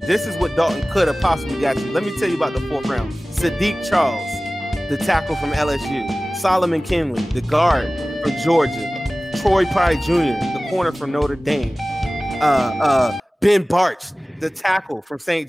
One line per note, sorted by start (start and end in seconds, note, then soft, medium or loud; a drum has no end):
0.00 0.39 G2 medium
0.00 0.25 A#3 medium
0.00 0.26 D4 medium
0.00 0.26 F4 medium
0.00 0.26 A4 medium
0.00 0.67 D5 medium
0.00 muted clean electric guitar stroke soft
0.13 muted clean electric guitar stroke soft
0.13 closed hi-hat medium
0.28 0.39 G3 medium
0.28 0.40 A#3 medium
0.28 0.40 F4 medium
0.28 0.41 A4 medium
0.40 0.67 G2 medium
0.40 muted clean electric guitar stroke soft
0.40 kick medium
0.40 closed hi-hat medium
0.67 0.82 G3 medium
0.67 0.82 A#3 medium
0.67 0.81 F4 medium
0.67 0.81 A4 medium
0.67 snare loud
0.67 closed hi-hat medium
0.71 0.96 D5 medium
0.82 1.20 B1 medium
0.82 muted clean electric guitar stroke soft
0.82 kick medium
0.95 1.23 C5 medium
0.95 muted clean electric guitar stroke soft
0.95 open hi-hat medium
1.08 1.21 A#3 soft
1.08 1.22 F4 soft
1.08 1.21 A4 medium
1.21 1.48 C2 medium
1.21 1.36 C3 medium
1.21 1.36 D#3 medium
1.21 1.45 A#3 medium
1.21 1.35 A#3 medium
1.21 1.45 D4 medium
1.21 1.35 D4 medium
1.21 1.46 D#4 medium
1.21 1.46 G4 medium
1.21 kick loud
1.21 closed hi-hat medium
1.25 1.50 A#4 medium
1.36 muted clean electric guitar stroke soft
1.48 1.63 C3 medium
1.48 1.63 D#3 medium
1.48 2.41 A#3 medium
1.48 1.62 A#3 medium
1.48 2.42 D4 medium
1.48 1.61 D4 medium
1.48 2.42 D#4 medium
1.48 2.42 G4 medium
1.48 closed hi-hat medium
1.53 3.09 G4 medium
1.63 muted clean electric guitar stroke soft
1.63 snare soft
1.75 2.15 C3 medium
1.75 snare loud
1.75 closed hi-hat medium
1.89 2.02 D#3 soft
1.89 2.02 A#3 soft
1.89 2.02 D4 soft
2.02 muted clean electric guitar stroke soft
2.02 open hi-hat medium
2.17 2.55 C3 medium
2.17 muted clean electric guitar stroke soft
2.29 muted clean electric guitar stroke soft
2.29 closed hi-hat medium
2.43 2.55 C3 medium
2.43 2.56 D#3 medium
2.43 2.56 A#3 medium
2.43 2.56 D4 medium
2.56 2.83 C3 medium
2.56 muted clean electric guitar stroke soft
2.56 kick medium
2.56 closed hi-hat medium
2.83 2.98 C3 medium
2.83 2.98 D#3 medium
2.83 2.98 A#3 medium
2.83 2.97 D4 medium
2.83 snare loud
2.83 closed hi-hat medium
2.98 3.36 A1 medium
2.98 muted clean electric guitar stroke soft
2.98 kick medium
3.10 muted clean electric guitar stroke soft
3.10 open hi-hat medium
3.25 3.37 D#3 soft
3.25 3.37 A#3 soft
3.25 3.38 D4 medium
3.37 3.63 G1 medium
3.37 3.52 G3 medium
3.37 3.61 A#3 medium
3.37 3.52 A#3 medium
3.37 3.61 D4 medium
3.37 3.61 F4 medium
3.37 3.52 F4 medium
3.37 3.51 A4 medium
3.37 3.62 A4 medium
3.37 kick loud
3.37 closed hi-hat medium
3.41 3.92 D5 medium
3.52 muted clean electric guitar stroke soft
3.64 3.79 G3 medium
3.64 4.57 A#3 medium
3.64 3.79 A#3 medium
3.64 4.58 D4 medium
3.64 4.58 F4 medium
3.64 3.79 F4 medium
3.64 3.78 A4 medium
3.64 4.58 A#4 medium
3.64 closed hi-hat medium
3.80 muted clean electric guitar stroke soft
3.92 4.31 G2 medium
3.92 snare medium
3.92 closed hi-hat medium
3.96 4.73 F5 medium
4.06 4.19 A#3 soft
4.06 4.19 F4 medium
4.06 4.19 A4 soft
4.19 muted clean electric guitar stroke soft
4.19 open hi-hat medium
4.33 4.71 G2 medium
4.33 muted clean electric guitar stroke soft
4.46 muted clean electric guitar stroke soft
4.46 closed hi-hat medium
4.60 4.71 G3 medium
4.60 4.72 A#3 medium
4.60 4.72 F4 medium
4.60 4.73 A4 medium
4.72 4.99 G2 medium
4.72 muted clean electric guitar stroke soft
4.72 kick medium
4.72 closed hi-hat medium
4.77 5.27 D5 medium
4.99 5.14 G3 medium
4.99 5.14 A#3 medium
4.99 5.13 F4 medium
4.99 5.12 A4 medium
4.99 snare medium
4.99 closed hi-hat medium
5.14 5.52 G1 medium
5.14 muted clean electric guitar stroke soft
5.14 kick medium
5.26 muted clean electric guitar stroke soft
5.26 open hi-hat medium
5.31 5.43 G5 medium
5.41 5.58 A#3 soft
5.41 5.57 F4 soft
5.41 5.57 A4 medium
5.46 5.57 G5 medium
5.53 5.80 G1 medium
5.53 5.77 A#3 medium
5.53 5.78 D4 medium
5.53 5.78 F4 medium
5.53 5.78 A4 medium
5.53 5.82 A#5 medium
5.53 kick loud
5.53 closed hi-hat medium
5.68 muted clean electric guitar stroke soft
5.80 5.95 G3 medium
5.80 6.74 A#3 medium
5.80 5.95 A#3 medium
5.80 6.74 D4 medium
5.80 6.74 F4 medium
5.80 5.95 F4 medium
5.80 6.74 G4 medium
5.80 5.94 A4 medium
5.80 closed hi-hat medium
5.85 6.36 G5 medium
5.95 muted clean electric guitar stroke soft
6.08 6.47 G2 medium
6.08 snare medium
6.08 closed hi-hat medium
6.22 6.34 A#3 soft
6.22 6.35 F4 soft
6.22 6.35 A4 medium
6.35 muted clean electric guitar stroke soft
6.35 closed hi-hat medium
6.49 6.87 G2 medium
6.49 muted clean electric guitar stroke soft
6.49 snare soft
6.61 muted clean electric guitar stroke soft
6.61 closed hi-hat medium
6.76 6.87 G3 medium
6.76 6.87 A#3 medium
6.76 6.88 F4 medium
6.76 6.88 A4 medium
6.88 7.15 G2 medium
6.88 muted clean electric guitar stroke soft
6.88 kick medium
6.88 closed hi-hat medium
7.15 7.30 G3 medium
7.15 7.30 A#3 medium
7.15 7.29 F4 medium
7.15 7.29 A4 medium
7.15 snare loud
7.15 closed hi-hat medium
7.30 7.68 A#1 medium
7.30 muted clean electric guitar stroke soft
7.30 kick medium
7.43 muted clean electric guitar stroke soft
7.43 open hi-hat medium
7.56 7.69 A#3 soft
7.56 7.70 F4 soft
7.56 7.70 A4 soft
7.69 7.96 C2 medium
7.69 7.84 C3 medium
7.69 7.84 D#3 medium
7.69 7.84 A#3 medium
7.69 7.94 A#3 medium
7.69 7.83 D4 medium
7.69 7.94 D4 medium
7.69 7.94 D#4 medium
7.69 7.95 G4 medium
7.69 kick loud
7.69 closed hi-hat medium
7.75 8.25 D5 medium
7.84 muted clean electric guitar stroke soft
7.96 8.11 C3 medium
7.96 8.11 D#3 medium
7.96 8.90 A#3 medium
7.96 8.10 A#3 medium
7.96 8.90 D4 medium
7.96 8.09 D4 medium
7.96 8.90 D#4 medium
7.96 8.91 A4 medium
7.96 closed hi-hat medium
8.11 muted clean electric guitar stroke soft
8.24 8.64 C3 medium
8.24 9.05 F5 medium
8.24 snare loud
8.24 closed hi-hat medium
8.38 8.50 D#3 soft
8.38 8.51 A#3 soft
8.38 8.51 D4 soft
8.51 muted clean electric guitar stroke soft
8.51 open hi-hat medium
8.65 9.04 C3 medium
8.65 muted clean electric guitar stroke soft
8.78 muted clean electric guitar stroke soft
8.78 closed hi-hat medium
8.92 9.04 C3 soft
8.92 9.04 D#3 medium
8.92 9.04 A#3 medium
8.92 9.05 D4 medium
9.05 9.31 C3 medium
9.05 muted clean electric guitar stroke soft
9.05 kick medium
9.05 closed hi-hat medium
9.10 9.60 D5 medium
9.32 9.47 C3 medium
9.32 9.46 D#3 medium
9.32 9.46 A#3 medium
9.32 9.45 D4 medium
9.32 snare medium
9.32 closed hi-hat medium
9.46 9.85 C2 medium
9.46 muted clean electric guitar stroke soft
9.46 kick medium
9.59 muted clean electric guitar stroke soft
9.59 open hi-hat medium
9.64 9.76 G5 medium
9.73 9.90 D#3 soft
9.73 9.90 A#3 soft
9.73 9.89 D4 medium
9.79 9.91 G5 medium
9.86 10.12 C2 medium
9.86 10.10 A#3 medium
9.86 10.10 D4 medium
9.86 10.10 D#4 medium
9.86 10.10 A#4 medium
9.86 kick loud
9.86 closed hi-hat medium
9.91 10.15 A#5 medium
10.00 muted clean electric guitar stroke soft
10.13 10.28 C3 medium
10.13 10.28 D#3 medium
10.13 11.06 A#3 medium
10.13 10.27 A#3 medium
10.13 11.06 D4 medium
10.13 10.26 D4 medium
10.13 11.07 D#4 medium
10.13 11.07 G4 medium
10.13 closed hi-hat medium
10.18 10.68 G5 medium
10.28 muted clean electric guitar stroke soft
10.41 10.80 C3 medium
10.41 snare loud
10.41 closed hi-hat medium
10.54 10.67 D#3 soft
10.54 10.67 A#3 medium
10.54 10.67 D4 medium
10.67 muted clean electric guitar stroke soft
10.67 open hi-hat medium
10.82 11.20 C3 medium
10.82 muted clean electric guitar stroke soft
10.94 muted clean electric guitar stroke soft
10.94 closed hi-hat medium
11.08 11.20 C3 medium
11.08 11.20 D#3 medium
11.08 11.21 A#3 medium
11.08 11.21 D4 medium
11.21 11.47 C3 medium
11.21 muted clean electric guitar stroke soft
11.21 kick medium
11.21 closed hi-hat medium
11.47 11.63 C3 medium
11.47 11.63 D#3 medium
11.47 11.62 A#3 medium
11.47 11.61 D4 medium
11.47 snare loud
11.47 closed hi-hat medium
11.63 12.01 A1 medium
11.63 muted clean electric guitar stroke soft
11.63 kick medium
11.75 muted clean electric guitar stroke soft
11.75 open hi-hat medium
11.79 12.04 G5 medium
11.89 12.02 D#3 soft
11.89 12.02 A#3 soft
11.89 12.03 D4 medium
12.02 12.29 G1 medium
12.02 12.17 G3 medium
12.02 12.26 A#3 medium
12.02 12.17 A#3 medium
12.02 12.26 D4 medium
12.02 12.27 F4 medium
12.02 12.16 F4 medium
12.02 12.27 A4 medium
12.02 12.16 A4 medium
12.02 kick medium
12.02 closed hi-hat medium
12.06 12.19 F5 medium
12.17 muted clean electric guitar stroke soft
12.21 12.32 G5 medium
12.29 12.44 G3 medium
12.29 12.43 A#3 medium
12.29 13.20 A#3 medium
12.29 13.20 D4 medium
12.29 12.43 F4 medium
12.29 13.20 F4 medium
12.29 12.42 A4 medium
12.29 13.20 A#4 medium
12.29 closed hi-hat medium
12.34 12.59 F5 medium
12.43 muted clean electric guitar stroke soft
12.57 12.96 G2 medium
12.57 snare loud
12.57 closed hi-hat medium
12.61 13.20 G5 medium
12.70 12.83 A#3 soft
12.70 12.83 F4 soft
12.70 12.84 A4 soft
12.83 muted clean electric guitar stroke soft
12.83 open hi-hat medium
12.98 13.20 G2 medium
12.98 muted clean electric guitar stroke soft
13.11 muted clean electric guitar stroke soft
13.11 closed hi-hat medium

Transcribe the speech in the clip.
This is what Dalton could have possibly got you. Let me tell you about the fourth round. Saahdiq Charles, the tackle from LSU, Solomon Kindley, the guard from Georgia, Troy Pride Jr., the corner from Notre Dame, uh, uh, Ben Bartch, the tackle from St.